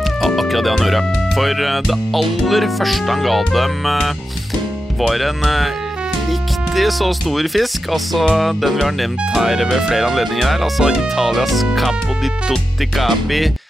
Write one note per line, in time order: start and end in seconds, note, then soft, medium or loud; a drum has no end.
0.00 0.12 D#5 medium
0.06 0.22 A#1 medium
0.06 kick medium
0.06 ride soft
0.10 0.66 D5 medium
0.23 0.75 F2 medium
0.23 1.07 G3 medium
0.23 1.07 C4 medium
0.23 1.07 E4 medium
0.23 1.07 F4 medium
0.23 1.07 A4 medium
0.23 kick soft
0.23 ride medium
0.64 0.84 C5 medium
0.77 1.29 F#2 medium
0.77 kick soft
0.77 hi-hat pedal medium
0.77 ride medium
0.82 1.70 E5 medium
1.14 kick medium
1.14 ride medium
1.31 1.83 G2 medium
1.31 kick soft
1.31 ride medium
1.84 2.37 A2 loud
1.84 kick soft
1.84 hi-hat pedal medium
1.84 ride medium
2.22 snare soft
2.22 ride soft
2.39 2.91 G#2 medium
2.39 3.22 F#3 medium
2.39 3.22 C4 medium
2.39 3.22 D#4 soft
2.39 3.22 F4 medium
2.39 3.22 A#4 medium
2.39 kick soft
2.39 ride medium
2.43 2.75 F#4 medium
2.79 2.98 G4 medium
2.93 3.44 F#2 medium
2.93 3.30 G#4 medium
2.93 kick soft
2.93 hi-hat pedal medium
2.93 ride medium
3.31 3.46 A#4 medium
3.46 3.98 F2 medium
3.46 kick soft
3.46 ride medium
3.51 3.71 C5 loud
4.00 4.18 D#2 medium
4.00 kick soft
4.00 hi-hat pedal medium
4.00 ride medium
4.18 4.35 C2 medium
4.35 4.52 G#1 medium
4.35 ride soft
4.53 4.87 C#2 medium
4.53 5.36 G#3 medium
4.53 5.36 C#4 soft
4.53 5.36 D#4 soft
4.53 5.36 F4 medium
4.53 5.37 C5 medium
4.53 kick soft
4.53 snare soft
4.53 ride medium
4.90 muted upright bass stroke soft
4.90 kick medium
5.07 5.59 C2 medium
5.07 kick soft
5.07 hi-hat pedal medium
5.07 ride medium
5.43 kick soft
5.43 ride medium
5.60 6.12 D#2 medium
5.60 5.96 G#4 medium
5.60 kick soft
5.96 6.16 F#4 medium
6.13 6.66 C2 medium
6.13 6.51 F4 medium
6.13 kick soft
6.13 snare soft
6.13 hi-hat pedal medium
6.13 ride medium
6.50 7.18 F4 medium
6.50 kick medium
6.67 7.19 C#2 medium
6.67 kick soft
6.67 ride medium
7.21 7.55 D#2 medium
7.21 kick soft
7.21 hi-hat pedal medium
7.21 ride medium
7.56 muted upright bass stroke soft
7.56 ride soft
7.74 8.27 F2 medium
7.74 kick soft
7.74 ride medium
7.93 snare soft
8.10 snare soft
8.28 8.62 G#2 medium
8.28 kick soft
8.28 hi-hat pedal medium
8.28 ride medium
8.64 8.80 G#3 medium
8.64 8.80 C#4 medium
8.64 8.80 F4 medium
8.64 8.80 F#4 medium
8.64 8.80 A#4 medium
8.64 muted upright bass stroke soft
8.64 snare soft
8.81 9.34 F#2 medium
8.81 kick soft
8.81 ride medium
9.18 9.39 G#5 loud
9.35 9.87 F2 medium
9.35 9.69 G#3 medium
9.35 9.69 C#4 medium
9.35 9.68 F4 medium
9.35 9.69 F#4 medium
9.35 9.69 A#4 medium
9.35 9.75 F#5 medium
9.35 kick soft
9.35 hi-hat pedal medium
9.35 ride medium
9.71 9.93 E5 loud
9.71 snare medium
9.71 ride soft
9.88 10.23 D#2 medium
9.88 kick soft
9.88 ride medium
9.92 10.27 F5 loud
10.06 snare soft
10.24 muted upright bass stroke soft
10.24 snare soft
10.29 10.48 G#4 medium
10.41 10.94 C#2 medium
10.41 kick soft
10.41 snare soft
10.41 hi-hat pedal medium
10.41 ride medium
10.46 10.80 C#5 medium
10.79 10.94 A3 medium
10.79 10.94 C4 medium
10.79 10.95 D#4 medium
10.79 10.94 F#4 medium
10.79 10.94 B4 medium
10.79 10.99 F5 loud
10.79 kick medium
10.95 11.48 B1 medium
10.95 11.33 D#5 medium
10.95 kick soft
10.95 ride medium
11.32 11.54 C#5 loud
11.32 snare soft
11.48 12.01 G#1 medium
11.48 11.83 A3 medium
11.48 11.83 C4 medium
11.48 11.83 D#4 medium
11.48 11.83 F#4 medium
11.48 11.83 B4 medium
11.48 kick soft
11.48 hi-hat pedal medium
11.48 ride medium
11.53 11.85 B4 medium
11.85 12.06 A#4 medium
11.85 ride soft
12.02 12.55 F#1 medium
12.02 12.41 A4 medium
12.02 kick soft
12.02 ride medium
12.41 12.51 F#4 loud
12.55 13.08 F1 medium
12.55 kick soft
12.55 hi-hat pedal medium
12.55 ride medium
12.92 snare soft
12.92 ride soft
13.09 13.46 E1 medium
13.09 snare medium
13.46 kick medium